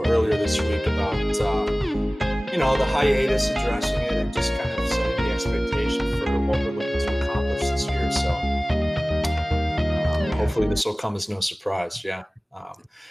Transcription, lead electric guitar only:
X:1
M:4/4
L:1/16
Q:1/4=111
K:Ab
V:1 name="Lead electric guitar"
e2 e c3 B2 A6 z2 | c2 c6 e2 f2 e2 e2 | d4 c2 B8 z2 | d2 d6 f2 f6 |
e2 e2 f4 e4 z4 |]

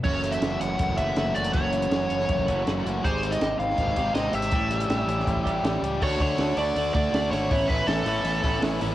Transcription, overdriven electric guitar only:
X:1
M:4/4
L:1/8
Q:1/4=161
K:F#m
V:1 name="Overdriven electric guitar"
F,, A, F C A, F A, F | F,, A, F C A, F A, F | G, ^B, =G ^D B, G B, G | A,, =G, =G C G, G G, G |
[D,A,DF] [D,A,DF] [D,A,DF] [D,A,DF] [D,A,DF] [D,A,DF] [D,A,DF] [D,A,DF] | [A,,E,A,CE] [A,,E,A,CE] [A,,E,A,CE] [A,,E,A,CE] [A,,E,A,CE] [A,,E,A,CE] [A,,E,A,CE] [A,,E,A,CE] |]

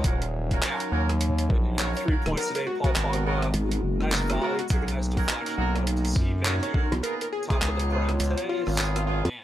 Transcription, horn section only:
X:1
M:4/4
L:1/16
Q:"Swing 16ths" 1/4=103
K:Ebm
V:1 name="Horn section"
[DFGB] z2 [DFGB]3 [DFGB] z4 z [DFGB]2 [DFGB] z | [CEGB] z2 [CEGB]3 [CEGB] z4 z [CEGB]2 [CEGB] z | [D^D^F^A] z2 [_D^DFA]3 [_D^DFA] z4 z [_D^DFA]2 [_D^DFA] z | [CEFA] z2 [CEFA]3 [CEFA] z4 z [CEFA]2 [CEFA] z |]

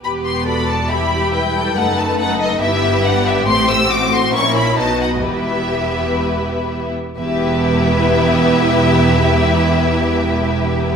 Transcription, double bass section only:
X:1
M:4/4
L:1/8
Q:1/4=127
K:Em
V:1 name="Double bass section" clef=bass
E,,,8 | F,,,4 G,,,4 | A,,,4 ^A,,,2 B,,,2 | E,,,6- E,,, z |
E,,,8- | E,,,8 |]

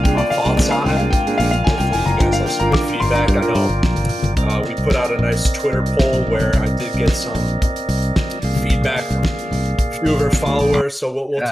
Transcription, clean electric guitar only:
X:1
M:4/4
L:1/16
Q:1/4=111
K:Cm
V:1 name="Clean electric guitar"
[B,DA] z2 [B,DA] [B,DA] z2 [B,DA] z [B,DA] [B,DA] z4 z | [DFB] z2 [DFB] [DFB] z2 [DFB] z [DFB] z6 | z16 | z16 |
z16 |]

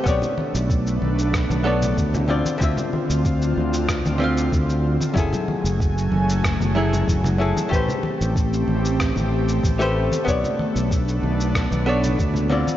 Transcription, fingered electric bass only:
X:1
M:4/4
L:1/16
Q:1/4=94
K:Bdor
V:1 name="Fingered electric bass" clef=bass
B,,, z2 B,,,3 B,,,3 B,,,3 D,,3 z | D,, z2 D,,3 D,,3 D,,3 D,,3 z | F,,, z2 F,,,3 F,,,3 F,,,3 F,,,3 z | A,,, z2 A,,,3 A,,,3 A,,,3 A,,,3 z |
B,,, z2 B,,,3 B,,,3 B,,,3 D,,3 z |]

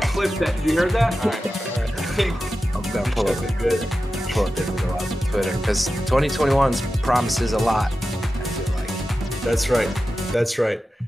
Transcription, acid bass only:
X:1
M:4/4
L:1/16
Q:1/4=139
K:none
V:1 name="Acid bass" clef=bass
G G, ^F, G, A, G, G G, F, G, F, G, z G, F, G | ^F ^A, E, ^F, G, F, F A, E, F, G, F, F A, E, F, | G, ^F, ^F ^A, E, F, G, F, F A, E, F, G, F, F A, | E, ^F, G, F, ^F ^A, E, F, G, F, F A, E, F, G, F, |
^F ^A, E, ^F, G, F, F A, E, F, G, F, F A, E, F, | G B, ^F, G, A, G, G B, F, G, A, G, G B, F, G, |]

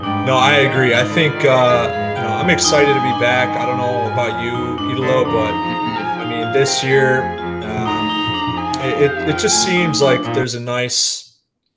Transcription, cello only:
X:1
M:11/8
L:1/16
Q:1/4=126
K:Fdor
V:1 name="Cello" clef=bass
A,,3 A,,2 E, z A,, z D, z E,3 F,, z A,,2 A,, z F,, z | F,,3 A,,2 A,, z E,2 A,, z A,,3 F,,2 F,, z A,, z D, z | F,,3 F,2 C, z F, z B,, z C,3 D,, z F,,2 F,, z D,, z | D,,3 F,,2 F,, z C,2 F,, z F,,3 D,,2 D,, z F, z B,, z |]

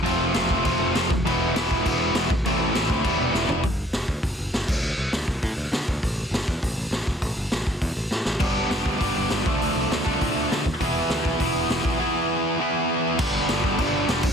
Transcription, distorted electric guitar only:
X:1
M:4/4
L:1/8
Q:1/4=201
K:Gmix
V:1 name="Distorted electric guitar"
[F,A,CF]2 [F,A,CF]2 [F,A,CF]2 [F,A,CF] z | [E,^G,B,E]2 [E,G,B,E]2 [E,G,B,E]2 [E,G,B,E] z | [A,,E,A,CE]2 [A,,E,A,CE]2 [E,G,B,E]2 [E,G,B,E]2 | z8 |
z8 | z8 | z8 | [G,B,DG]4 [G,B,DG]3 [D,F,A,DA]- |
[D,F,A,DA]3 [D,F,A,DA]4 z | [E,B,E^G]4 [E,B,EG]4 | [E,B,E^G]4 [E,B,EG]4 | [G,,D,G,B,D]2 [G,,D,G,B,D]2 [G,,D,G,B,D]2 [G,,D,G,B,D] z |]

